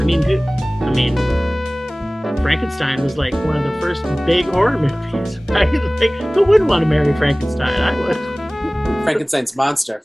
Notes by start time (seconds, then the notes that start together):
Already playing: C#2 B4
0.10 C#5, snare
0.22 B1, ride
0.26 D5
0.48 F#5
0.58 G#1, hi-hat pedal, ride
0.62 A5
0.80 E3 A3 D4 F#4 G#5
0.93 B1, hi-hat pedal, ride
1.06 snare
1.17 B4, snare, ride
1.28 D2 F#3 B3 E4 A4 C#5, ride
1.65 hi-hat pedal, ride
1.88 E4, ride
2.01 A2
2.23 G#3 C#4 E4 F#4 B4 D5
2.37 D2 F#4, ride
2.73 ride
2.96 F#3 B3 E4 A4 C#5, snare
3.08 hi-hat pedal, ride
3.20 E2
3.32 D#2 F#3 B3 E4 A4 C#5, snare, ride
3.44 D2
3.81 hi-hat pedal, ride
4.04 C#3 G#3 F#4 B4 D5, snare, ride
4.17 F#4, ride
4.29 snare
4.40 E4, muted upright bass stroke, snare, ride
4.53 A1, ride
4.89 ride
5.13 F#3 B3 E4 A4 C#5
5.25 hi-hat pedal, ride
5.48 F#3 A3 D4 E4 A4 B4, kick, ride
5.61 D2
5.97 hi-hat pedal, ride
6.20 B3 D4 E4 G#4 A4 D5, ride
6.34 ride
6.45 G#2
6.57 A2 E4, ride
6.68 D2 F#4, snare, ride
6.92 kick
7.05 G#3 B3 E4 F#4 B4, ride
7.28 snare
7.41 G#3 B3 E4 F#4 B4, hi-hat pedal, ride
7.66 B4
7.76 D2 G#3 B3 E4 F#4 B4, ride
8.13 hi-hat pedal, ride
8.36 E4, ride
8.49 G#4, ride
8.61 E2
8.73 C#2 G#4
8.84 D2 G#3 B3 E4 F#4 B4, ride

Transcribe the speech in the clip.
I mean, who? I mean, Frankenstein was like one of the first big horror movies, right? Like, who wouldn't want to marry Frankenstein? I would. Frankenstein's monster.